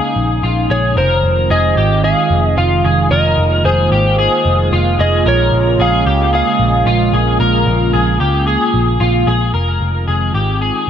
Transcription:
Already playing: analog synth pad C#3 G#3 A#3 D#4, clean electric guitar G#4, electric slide guitar F5
0.16 picked electric bass A#1
0.43 picked electric bass A#1, clean electric guitar F4
0.70 picked electric bass A#1, clean electric guitar G#4, electric slide guitar C#5
0.97 picked electric bass F1, analog synth pad D#3 G#3 C4 F4, clean electric guitar A#4, electric slide guitar C5
1.23 picked electric bass F1
1.50 picked electric bass F1, clean electric guitar G#4, electric slide guitar D#5
1.77 picked electric bass G#1, clean electric guitar G4
2.04 clean electric guitar G#4, electric slide guitar F5
2.30 picked electric bass F1
2.57 picked electric bass F1, clean electric guitar F4, electric slide guitar F5
2.84 picked electric bass F1, clean electric guitar G#4
3.11 picked electric bass F1, analog synth pad A#3, clean electric guitar A#4, electric slide guitar D#5
3.38 picked electric bass F1
3.65 picked electric bass F1, clean electric guitar G#4, electric slide guitar C5
3.92 picked electric bass G#1, clean electric guitar G4
4.19 clean electric guitar G#4
4.45 picked electric bass F1
4.72 picked electric bass F1, clean electric guitar F4
4.99 picked electric bass F1, clean electric guitar G#4, electric slide guitar D#5
5.26 picked electric bass A#1, analog synth pad C#3, clean electric guitar A#4, electric slide guitar C#5
5.52 picked electric bass A#1
5.79 picked electric bass A#1, clean electric guitar G#4, electric slide guitar F5
6.06 picked electric bass C#2, clean electric guitar G4
6.33 clean electric guitar G#4, electric slide guitar F5
6.60 picked electric bass A#1
6.86 picked electric bass A#1, clean electric guitar F4
7.13 picked electric bass A#1, clean electric guitar G#4
7.40 picked electric bass A#1, clean electric guitar A#4
7.66 picked electric bass A#1
7.93 picked electric bass A#1, clean electric guitar G#4
8.20 picked electric bass C#2, clean electric guitar G4
8.47 clean electric guitar G#4
8.74 picked electric bass A#1
9.00 picked electric bass A#1, clean electric guitar F4
9.27 picked electric bass A#1, clean electric guitar G#4
9.54 picked electric bass F1, analog synth pad D#3 G#3 C4 F4, clean electric guitar A#4
9.81 picked electric bass F1
10.08 picked electric bass F1, clean electric guitar G#4
10.34 picked electric bass G#1, clean electric guitar G4
10.62 clean electric guitar G#4

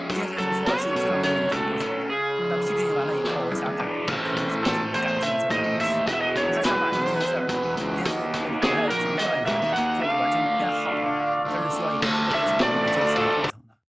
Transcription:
Already playing: distorted electric guitar C#4, harmonium C#4
0.09 fingered electric bass F#2, distorted electric guitar F#2, harmonium A3 F#4 C#5, kick, closed hi-hat
0.38 distorted electric guitar C#3, fingered electric bass F#3, electric slide guitar A4, closed hi-hat
0.66 distorted electric guitar F#3, electric slide guitar C#5, snare, closed hi-hat
0.95 fingered electric bass B2, distorted electric guitar A3, closed hi-hat
1.09 fingered electric bass F#2
1.23 distorted electric guitar C#4, electric slide guitar C#5, closed hi-hat
1.52 fingered electric bass C#2, distorted electric guitar F#3, electric slide guitar A4, kick, closed hi-hat
1.80 distorted electric guitar C#4, kick, closed hi-hat
2.09 distorted electric guitar C#3, harmonium G#3 F4, electric slide guitar G#4
2.38 distorted electric guitar F3
2.66 distorted electric guitar F3
2.95 distorted electric guitar G#3
3.23 distorted electric guitar E2, harmonium D4 E4 B4, snare
3.51 distorted electric guitar E3, high tom
3.66 mid tom
3.79 distorted electric guitar D4, mid tom
4.07 fingered electric bass A1, distorted electric guitar A2 E3 A3, harmonium A3 C4 E4 C5, kick, crash, tambourine
4.37 kick, closed hi-hat
4.50 distorted electric guitar E3 A3
4.63 fingered electric bass A1, distorted electric guitar A2 E3 A3, electric slide guitar A4, snare, closed hi-hat, tambourine
4.92 fingered electric bass E2, distorted electric guitar A2 E3 A3, electric slide guitar C5, closed hi-hat, tambourine
5.08 muted distorted electric guitar stroke, tambourine
5.22 electric slide guitar E5, closed hi-hat
5.35 tambourine
5.50 fingered electric bass D#2, distorted electric guitar A2 E3 A3, electric slide guitar D#5, kick, closed hi-hat
5.64 fingered electric bass A1, muted distorted electric guitar stroke, tambourine
5.78 fingered electric bass D#2, distorted electric guitar A2 E3 A3, electric slide guitar E5, closed hi-hat
5.93 tambourine
6.05 fingered electric bass E1, distorted electric guitar E2 B2 E3, harmonium G#3 F#4 B4, electric slide guitar D#5, kick, closed hi-hat, tambourine
6.13 electric slide guitar E5
6.21 electric slide guitar D#5
6.36 electric slide guitar C#5, kick, snare, closed hi-hat
6.48 distorted electric guitar B2 E3
6.62 fingered electric bass E1, distorted electric guitar E2 B2 E3, electric slide guitar B4, snare, closed hi-hat, tambourine
6.91 fingered electric bass B1, distorted electric guitar E2 B2 E3, snare, closed hi-hat, tambourine
7.06 muted distorted electric guitar stroke, tambourine
7.20 closed hi-hat, tambourine
7.26 electric slide guitar C5
7.34 electric slide guitar B4, tambourine
7.47 fingered electric bass G#1, distorted electric guitar E2 B2 E3, kick, closed hi-hat
7.63 fingered electric bass E1, muted distorted electric guitar stroke, tambourine
7.76 fingered electric bass C#2, distorted electric guitar E2 B2 E3, closed hi-hat
7.91 tambourine
8.04 fingered electric bass D#2, distorted electric guitar D#3 A#3 D#4, harmonium A#3 D#4 F#4 C#5, kick, closed hi-hat, tambourine
8.20 tambourine
8.34 kick, snare, closed hi-hat
8.47 distorted electric guitar A#3 D#4
8.61 fingered electric bass D#2, distorted electric guitar D#3 A#3 D#4, electric slide guitar G#4, snare, closed hi-hat, tambourine
8.89 fingered electric bass A#1, distorted electric guitar D#3 A#3 D#4, electric slide guitar A#4, closed hi-hat, tambourine
9.04 muted distorted electric guitar stroke, tambourine
9.18 electric slide guitar D#5, snare, closed hi-hat, tambourine
9.34 tambourine
9.45 fingered electric bass G#2, distorted electric guitar D#3 A#3 D#4, electric slide guitar E5, kick, snare, closed hi-hat
9.61 fingered electric bass D#2, muted distorted electric guitar stroke, tambourine
9.73 fingered electric bass D#2, distorted electric guitar D#3 A#3, electric slide guitar F#5, closed hi-hat
9.78 distorted electric guitar D#4
9.91 tambourine
10.02 distorted electric guitar D3 A3 D4, harmonium A3 D4 F4 D5, electric slide guitar F5
10.46 distorted electric guitar A3 D4
10.60 distorted electric guitar D3 A3 D4
10.89 distorted electric guitar D3 A3 D4
11.03 muted distorted electric guitar stroke
11.45 distorted electric guitar D3 A3 D4
11.60 muted distorted electric guitar stroke
11.72 distorted electric guitar D3 A3 D4
12.02 fingered electric bass D2, distorted electric guitar D3, harmonium F3 A3 D4 A4, kick, crash, tambourine
12.30 distorted electric guitar A3, kick, ride
12.34 electric slide guitar E5
12.46 fingered electric bass C2
12.59 distorted electric guitar D3, electric slide guitar D5, snare, ride, tambourine
12.74 fingered electric bass A1
12.87 distorted electric guitar D4, ride
13.01 fingered electric bass D2, tambourine
13.15 distorted electric guitar F4, electric slide guitar A4, ride
13.44 fingered electric bass D3, distorted electric guitar D4, electric slide guitar A4, kick, ride

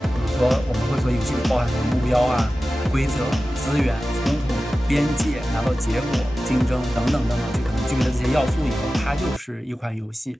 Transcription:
0.04 detuned saw bass D2, string section D3 C4 F4, supersaw synth D4 F4, kick, closed hi-hat, ride
0.16 cross-stick, closed hi-hat
0.27 open hi-hat, ride
0.39 detuned saw bass D2, supersaw synth C4 D4 F4 A4 C5, closed hi-hat
0.51 kick, snare, closed hi-hat, ride
0.63 closed hi-hat
0.74 detuned saw bass D2, supersaw synth C4 D4 F4 A4 C5, cross-stick, open hi-hat, ride
0.86 closed hi-hat
0.98 detuned saw bass D2, supersaw synth C4 D4 F4 A4 C5, kick, closed hi-hat, ride
1.09 closed hi-hat
1.21 open hi-hat, ride
1.33 detuned saw bass D2, supersaw synth C4 D4 F4 A4 D5, closed hi-hat
1.45 detuned saw bass D2, supersaw synth C4 A4 E5, kick, snare, closed hi-hat, ride
1.56 closed hi-hat
1.68 open hi-hat, ride
1.80 closed hi-hat
1.92 detuned saw bass D2, supersaw synth C4 D4 F4 A4 C5, kick, closed hi-hat, ride
2.03 cross-stick, closed hi-hat
2.15 open hi-hat, ride
2.27 detuned saw bass D2, supersaw synth C4 D4 F4 A4 C5, closed hi-hat
2.38 kick, snare, closed hi-hat, ride
2.50 closed hi-hat
2.62 detuned saw bass D2, supersaw synth C4 D4 F4 A4 C5, open hi-hat, ride
2.74 closed hi-hat
2.85 detuned saw bass D2, supersaw synth C4 D4 F4 A4, kick, closed hi-hat, ride
2.97 closed hi-hat
3.09 open hi-hat, ride
3.21 detuned saw bass D2, supersaw synth C4 D4 F4 A4 D5, closed hi-hat
3.32 detuned saw bass D2, supersaw synth C4 F4 E5, kick, snare, closed hi-hat, ride
3.44 closed hi-hat
3.56 open hi-hat, ride
3.68 closed hi-hat
3.79 detuned saw bass A#1, string section D3 A#3, supersaw synth A#3 D4 F4 A#4 D5, kick, closed hi-hat, ride
3.91 cross-stick, closed hi-hat
4.02 open hi-hat, ride
4.14 detuned saw bass A#1, supersaw synth A#3 D4 F4 A#4 D5, closed hi-hat
4.26 kick, snare, closed hi-hat, ride
4.38 closed hi-hat
4.49 detuned saw bass A#1, supersaw synth A#3 D4 F4 A#4 C5, cross-stick, open hi-hat, ride
4.61 closed hi-hat
4.73 detuned saw bass A#1, supersaw synth A#3 D4 F4 D5, kick, closed hi-hat, ride
4.85 closed hi-hat
4.96 open hi-hat, ride
5.08 detuned saw bass A#1, supersaw synth A#3 D4 F4 A#4 F5, closed hi-hat
5.20 detuned saw bass A#1, supersaw synth A#3 D4 F4, kick, snare, closed hi-hat, ride
5.32 closed hi-hat
5.43 open hi-hat, ride
5.55 closed hi-hat
5.67 detuned saw bass A#1, supersaw synth A#3 D4 F4 A#4 D5, string section C4, kick, closed hi-hat, ride
5.78 cross-stick, closed hi-hat
5.90 open hi-hat, ride
6.02 detuned saw bass A#1, supersaw synth A#3 D4 F4 A#4 D5, closed hi-hat
6.13 kick, snare, closed hi-hat, ride
6.25 closed hi-hat
6.37 detuned saw bass A#1, supersaw synth A#3 D4 F4 A#4 C5, open hi-hat, ride
6.49 closed hi-hat
6.60 detuned saw bass A#1, supersaw synth A#3 D4 F4 A#4 D5, kick, closed hi-hat, ride
6.72 closed hi-hat
6.84 open hi-hat, ride
6.96 detuned saw bass A#1, supersaw synth A#3 D4 F4 A#4 F5, closed hi-hat
7.07 detuned saw bass A#1, kick, snare, closed hi-hat, ride
7.19 closed hi-hat
7.31 open hi-hat, ride
7.42 closed hi-hat
7.54 detuned saw bass C2, string section C3 G3 E4, supersaw synth G3 C4 E4 G4 C5, kick, closed hi-hat, ride
7.66 cross-stick, closed hi-hat
7.78 open hi-hat, ride
7.89 detuned saw bass C2, supersaw synth G3 C4 E4 G4 C5, closed hi-hat
8.01 kick, snare, closed hi-hat, ride
8.13 closed hi-hat
8.24 detuned saw bass C2, supersaw synth G3 C4 E4 G4 A#4, cross-stick, open hi-hat, ride
8.36 closed hi-hat
8.48 detuned saw bass C2, supersaw synth G3 C4 E4 G4 C5, kick, closed hi-hat, ride
8.59 closed hi-hat
8.71 open hi-hat, ride
8.83 detuned saw bass C2, supersaw synth G3 C4 E4 G4 D5, closed hi-hat
8.95 detuned saw bass C2, kick, snare, closed hi-hat, ride
9.06 closed hi-hat
9.18 open hi-hat, ride
9.30 closed hi-hat

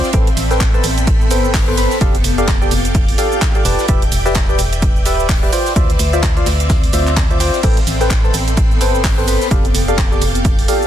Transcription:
Already playing: ambient pad C4 D5 E5 F5, synth stab F4 C5 D5 G5, string machine D5 C6 D6 E6
0.04 snare, closed hi-hat, shaker
0.13 fm bass A1, ambient pad B3, synth stab A4 B4 C5 G5, string machine A4 G5 B5, kick, closed hi-hat, ride, shaker
0.27 closed hi-hat, ride, shaker
0.35 fm bass A1, ambient pad A4, open hi-hat, ride, shaker
0.51 synth stab A4 B4 C5 G5, snare, closed hi-hat, shaker
0.60 kick, snare, clap, closed hi-hat, ride, shaker
0.74 synth stab A4 B4 C5 A5, shaker
0.84 fm bass A1, open hi-hat, ride, shaker
0.97 ambient pad G5, closed hi-hat, ride, shaker
1.07 kick, closed hi-hat, ride, shaker
1.21 shaker
1.31 fm bass G1, synth stab A4 B4 C5 G5, open hi-hat, ride, shaker
1.45 shaker
1.54 kick, snare, clap, open hi-hat, shaker
1.68 synth stab A4 B4 C5 G5, shaker
1.77 synth stab A4 B4 C5 B5, open hi-hat, ride, shaker
1.91 snare, closed hi-hat, shaker
2.01 fm bass F1, ambient pad F4, synth stab G4 A4 D5 F5, string machine F5 D6 G6 A6, kick, closed hi-hat, ride, shaker
2.15 ambient pad D5, closed hi-hat, shaker
2.24 fm bass F1, open hi-hat, ride, shaker
2.38 synth stab G4 A4 D5 F5, closed hi-hat, shaker
2.48 kick, snare, clap, closed hi-hat, ride, shaker
2.62 synth stab G4 A4 D5 G5, shaker
2.71 fm bass F1, open hi-hat, ride, shaker
2.85 closed hi-hat, shaker
2.95 kick, closed hi-hat, ride, shaker
3.08 open hi-hat, shaker
3.18 synth stab G4 A4 D5 F5, open hi-hat, ride, shaker
3.32 shaker
3.41 kick, snare, clap, closed hi-hat, ride, shaker
3.55 synth stab G4 A4 D5 F5, ride, shaker
3.65 fm bass E1, synth stab G4 B4 D5 A5, string machine E5 G6, ambient pad E5, open hi-hat, ride, shaker
3.79 snare, closed hi-hat, shaker
3.88 fm bass E1, synth stab G4 B4 D5 E5, kick, closed hi-hat, ride, shaker
3.94 ambient pad B4
4.02 closed hi-hat, ride, shaker
4.12 fm bass E1, open hi-hat, ride, shaker
4.26 synth stab G4 B4 D5 E5, snare, closed hi-hat, shaker
4.35 kick, snare, clap, closed hi-hat, ride, shaker
4.49 synth stab G4 B4 D5 G5, shaker
4.58 fm bass E1, open hi-hat, ride, shaker
4.73 closed hi-hat, ride, shaker
4.82 kick, closed hi-hat, ride, shaker
4.96 shaker
5.05 fm bass D1, synth stab G4 B4 D5 E5, open hi-hat, ride, shaker
5.20 shaker
5.29 kick, snare, clap, open hi-hat, shaker
5.43 synth stab G4 B4 D5 E5, shaker
5.53 synth stab F4 C5 D5 G5, string machine D5 C6 D6 E6, open hi-hat, ride, shaker
5.58 ambient pad C4
5.66 snare, closed hi-hat, shaker
5.76 fm bass D2, synth stab F4 C5 D5 E5, ambient pad F5, kick, closed hi-hat, ride, shaker
5.90 closed hi-hat, shaker
5.99 fm bass D2, open hi-hat, ride, shaker
6.13 synth stab F4 C5 D5 E5, closed hi-hat, shaker
6.22 kick, snare, clap, closed hi-hat, ride, shaker
6.37 synth stab F4 C5 D5 F5, closed hi-hat, shaker
6.46 fm bass D2, snare, open hi-hat, ride, shaker
6.60 closed hi-hat, shaker
6.70 kick, snare, closed hi-hat, ride, shaker
6.83 open hi-hat, shaker
6.93 fm bass D2, synth stab F4 C5 D5 E5, open hi-hat, ride, shaker
7.07 clap, closed hi-hat, shaker
7.17 kick, snare, clap, closed hi-hat, ride, shaker
7.30 synth stab F4 C5 D5 E5, ride, shaker
7.40 synth stab F4 C5 D5 G5, snare, open hi-hat, ride, shaker
7.53 snare, closed hi-hat, shaker
7.63 fm bass A1, ambient pad B3, synth stab A4 B4 C5 G5, string machine A4 G5 B5, kick, closed hi-hat, ride, crash, shaker
7.77 closed hi-hat, ride, shaker
7.87 fm bass A1, ambient pad A4, open hi-hat, ride, shaker
8.01 synth stab A4 B4 C5 G5, snare, closed hi-hat, shaker
8.10 kick, snare, clap, closed hi-hat, ride, shaker
8.24 synth stab A4 B4 C5 A5, shaker
8.34 fm bass A1, ambient pad G5, open hi-hat, ride, shaker
8.47 closed hi-hat, ride, shaker
8.57 kick, closed hi-hat, ride, shaker
8.71 shaker
8.81 fm bass G1, synth stab A4 B4 C5 G5, open hi-hat, ride, shaker
8.95 shaker
9.04 kick, snare, clap, open hi-hat, shaker
9.18 synth stab A4 B4 C5 G5, shaker
9.28 synth stab A4 B4 C5 B5, open hi-hat, ride, shaker
9.42 snare, closed hi-hat, shaker
9.51 fm bass F1, ambient pad F4, synth stab G4 A4 D5 F5, string machine F5 D6 G6 A6, kick, closed hi-hat, ride, shaker
9.65 closed hi-hat, shaker
9.75 fm bass F1, open hi-hat, ride, shaker
9.88 synth stab G4 A4 D5 F5, closed hi-hat, shaker
9.98 kick, snare, clap, closed hi-hat, ride, shaker
10.12 synth stab G4 A4 D5 G5, shaker
10.21 fm bass F1, ambient pad D5, open hi-hat, ride, shaker
10.35 closed hi-hat, shaker
10.45 kick, closed hi-hat, ride, shaker
10.59 open hi-hat, shaker
10.68 synth stab G4 A4 D5 F5, open hi-hat, ride, shaker
10.82 shaker

